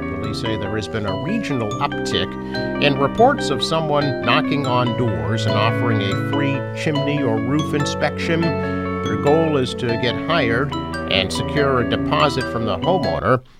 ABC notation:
X:1
M:7/8
L:1/8
Q:1/4=143
K:Edor
V:1 name="Xylophone"
z e' z3 e z | z d' z3 _e z | z d' z3 _e z | z e' z3 e z |
z e' z3 e z | z c' e' z2 e z | z c' e' z2 e z | z2 e' g' z2 e |
z2 e' g' z2 e |]
V:2 name="Clean electric guitar"
c z b G z b c | d z g G z g d | d z g G z g d | c z b A z b c |
c z b A z b c | c z a A z a c | c z a A z a c | c z b G z b c |
c z b G z b c |]
V:3 name="Clarinet"
G6 z | _E6- E- | _E6 z | B6- B- |
B6 z | A6- A- | A6 z | G6- G- |
G6 z |]
V:4 name="Vibraphone"
z E c z c B C | z D G z G =F =C | z D G z G =F =C | z E c z c B C |
z E c z c B C | z E B z B A C | z E B z B A C | C z E c z c B |
C z E c z c B |]
V:5 name="Grand piano" clef=bass
z C, E z2 C, z | z =C, =C z2 C, z | z =C, =C z2 C, z | z C, E z2 C, z |
z C, E z2 C, z | z C, C z A, C, z | z C, C z A, C, z | z C, E z B, C, z |
z C, E z B, C, z |]
V:6 name="Cello" clef=bass
E,,6- E,, | =C,,6- C,,- | =C,,6- C,, | A,,6- A,,- |
A,,6- A,, | F,,6- F,,- | F,,6- F,, | E,,6- E,,- |
E,,6- E,, |]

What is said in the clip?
Police say there has been a regional uptick in reports of someone knocking on doors and offering a free chimney or roof inspection. Their goal is to get hired and secure a deposit from the homeowner.